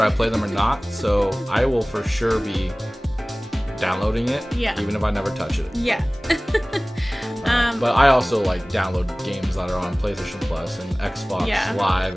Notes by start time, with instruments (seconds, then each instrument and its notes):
Already playing: ambient pad G4 E5 A5
0.00 upright piano F3 C4 E4 F4 A4 D5
0.09 analog synth bass F1, kick, tambourine, shaker
0.23 closed hi-hat, shaker
0.34 analog synth bass F2, upright piano F3 C4 E4 F4 A4 C5, snare, open hi-hat, tambourine
0.48 ambient pad C5, closed hi-hat, tambourine, shaker
0.58 analog synth bass F1, kick, snare, tambourine, shaker
0.72 upright piano F3 C4 E4 F4 A4 C5, closed hi-hat, shaker
0.82 analog synth bass F2, open hi-hat, tambourine
0.97 closed hi-hat, tambourine, shaker
1.07 analog synth bass C2, ambient pad G4, kick, tambourine, shaker
1.22 upright piano C3 C4 E4 G4 A#4 E5, closed hi-hat, shaker
1.32 analog synth bass C3, soft synth lead C5, snare, open hi-hat, tambourine
1.46 closed hi-hat, tambourine, shaker
1.56 analog synth bass C2, upright piano D3 C4 D4 F4 A4 C5, kick, snare, tambourine, shaker
1.71 shaker
1.81 analog synth bass D1, open hi-hat, tambourine
1.95 upright piano D3 C4 D4 F4 A4 D5, snare, closed hi-hat, tambourine, shaker
2.06 analog synth bass D2, kick, tambourine, shaker
2.20 closed hi-hat, shaker
2.26 ambient pad A5
2.30 analog synth bass D1, upright piano D3 C4 D4 F4 A4 C5, open hi-hat, tambourine
2.44 closed hi-hat, tambourine, shaker
2.55 analog synth bass D2, soft synth lead C5, kick, snare, tambourine, shaker
2.56 snare
2.69 upright piano A2 C#4 E4 G4 A4 C#5, closed hi-hat, shaker
2.79 analog synth bass A2, ambient pad G4, open hi-hat, tambourine
2.93 closed hi-hat, tambourine, shaker
2.98 ambient pad C#5
3.04 analog synth bass A1, kick, tambourine, shaker
3.18 upright piano A2 C#4 E4 G4 A4 G5, closed hi-hat, shaker
3.28 analog synth bass A2, open hi-hat, tambourine
3.36 ambient pad E5
3.42 snare, closed hi-hat, tambourine, shaker
3.53 analog synth bass A1, upright piano A2 C#4 E4 G4 A4 E5, kick, snare, tambourine, shaker
3.55 snare
3.68 upright piano A2 C#4 E4 G4 A4 E5, shaker
3.78 analog synth bass A2, open hi-hat, tambourine
3.92 upright piano F3 C4 E4 F4 A4 C5, closed hi-hat, tambourine, shaker
4.03 analog synth bass F1, kick, tambourine, shaker
4.17 closed hi-hat, shaker
4.27 analog synth bass F2, upright piano F3 C4 E4 F4 A4 C5, snare, open hi-hat, tambourine
4.41 closed hi-hat, tambourine, shaker
4.48 ambient pad C5, snare, tambourine
4.52 analog synth bass F1, kick, shaker
4.66 upright piano F3 C4 E4 F4 A4 C5, closed hi-hat, shaker
4.76 analog synth bass F2, snare, open hi-hat, tambourine
4.90 closed hi-hat, tambourine, shaker
5.01 analog synth bass C2, ambient pad G4, kick, tambourine, shaker
5.14 upright piano C3 C4 E4 G4 A#4 E5, snare, closed hi-hat, tambourine, shaker
5.25 analog synth bass C3, soft synth lead C5, open hi-hat, tambourine
5.39 closed hi-hat, tambourine, shaker
5.50 analog synth bass C2, upright piano D3 C4 D4 F4 A4 C5, kick, snare, tambourine, shaker
5.64 shaker
5.75 analog synth bass D1, open hi-hat, tambourine
5.88 upright piano D3 C4 D4 F4 A4 D5, snare, closed hi-hat, tambourine, shaker
5.99 analog synth bass D2, kick, tambourine, shaker
6.13 closed hi-hat, shaker
6.20 analog synth bass D1, ambient pad A5, tambourine
6.24 upright piano D3 C4 D4 F4 A4 C5, open hi-hat
6.37 closed hi-hat, tambourine, shaker
6.48 analog synth bass D2, soft synth lead D5, kick, snare, tambourine, shaker
6.63 upright piano A2 C#4 E4 G4 A4 C#5, closed hi-hat, shaker
6.73 analog synth bass A2, ambient pad G4, open hi-hat, tambourine
6.87 closed hi-hat, tambourine, shaker
6.96 analog synth bass A1, ambient pad C#5, kick, tambourine, shaker
7.12 upright piano A2 C#4 E4 G4 A4 G5, closed hi-hat, shaker
7.22 analog synth bass A2, soft synth lead A4, open hi-hat, tambourine
7.30 ambient pad E5
7.36 snare, closed hi-hat, tambourine, shaker
7.46 analog synth bass A1, upright piano A2 C#4 E4 G4 A4 C#5, kick, snare, tambourine, shaker
7.61 shaker
7.71 analog synth bass A2, open hi-hat, tambourine
7.85 upright piano F3 C4 E4 F4 A4 D5, closed hi-hat, tambourine, shaker
7.96 analog synth bass F1, kick, tambourine, shaker
8.10 closed hi-hat, shaker
8.20 analog synth bass F2, upright piano F3 C4 E4 F4 A4 C5, snare, open hi-hat, tambourine
8.35 closed hi-hat, tambourine, shaker
8.41 ambient pad C5, snare
8.45 analog synth bass F1, kick, tambourine, shaker
8.59 upright piano F3 C4 E4 F4 A4 C5, closed hi-hat, shaker
8.70 analog synth bass F2, open hi-hat, tambourine
8.84 closed hi-hat, tambourine, shaker
8.94 analog synth bass C2, ambient pad G4, kick, tambourine, shaker
9.09 upright piano C3 C4 E4 G4 A#4 E5, closed hi-hat, shaker
9.18 analog synth bass C3, soft synth lead C5, snare, open hi-hat, tambourine
9.33 closed hi-hat, tambourine, shaker
9.43 analog synth bass C2, upright piano D3 C4 D4 F4 A4 C5, kick, snare, tambourine, shaker
9.58 shaker
9.68 analog synth bass D1, open hi-hat, tambourine
9.82 upright piano D3 C4 D4 F4 A4 D5, closed hi-hat, tambourine, shaker
9.92 analog synth bass D2, kick, snare, tambourine, shaker
10.07 closed hi-hat, shaker
10.13 analog synth bass D1, upright piano D3 C4 D4 F4 A4 C5, ambient pad A5, open hi-hat, tambourine
10.32 closed hi-hat, tambourine, shaker
10.41 analog synth bass D2, soft synth lead C5, kick, snare, tambourine, shaker
10.56 upright piano A2 C#4 E4 G4 A4 C#5, closed hi-hat, shaker
10.66 analog synth bass A2, ambient pad G4, snare, open hi-hat, tambourine
10.74 ambient pad C#5, snare, tambourine
10.80 snare, closed hi-hat, tambourine, shaker
10.85 snare, tambourine
10.91 analog synth bass A1, ambient pad E5, kick, tambourine, shaker
11.05 upright piano A2 C#4 E4 G4 A4 G5, closed hi-hat, shaker
11.15 analog synth bass A2, open hi-hat, tambourine
11.29 snare, closed hi-hat, tambourine, shaker
11.40 analog synth bass A1, upright piano A2 C#4 E4 G4 A4 E5, kick, snare, tambourine, shaker
11.54 upright piano A2 C#4 E4 G4 A4 E5, shaker
11.64 analog synth bass A2, open hi-hat, tambourine
11.79 upright piano F3 C4 E4 F4 A4 C5, closed hi-hat, tambourine, shaker
11.89 analog synth bass F1, string machine A4 A5, kick, tambourine, shaker
12.03 ambient pad C5, closed hi-hat, shaker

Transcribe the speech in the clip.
I play them or not, so I will for sure be downloading it, Yeah. even if I never touch it. yeah. Uh, Um, but I also like download games that are on PlayStation Plus and Xbox Yeah. Live